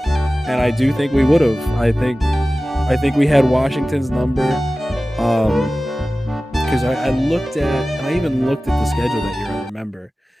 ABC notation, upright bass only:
X:1
M:2/4
L:1/8
Q:1/4=111
K:none
V:1 name="Upright bass" clef=bass
D,,2 A,,,2 | D,,2 A,,,2 | D,,2 D,,2 | D,,2 ^F,, D,, |
D,,2 A,,,2 | D,,2 A,,,2 | D,,2 _B,,,2 | D,,2 _B,,,2 |
D,,2 A,,,2 |]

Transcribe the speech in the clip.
and I do think we would have. I think, I think we had Washington's number. Um, because I, I looked at and I even looked at the schedule that year. I remember,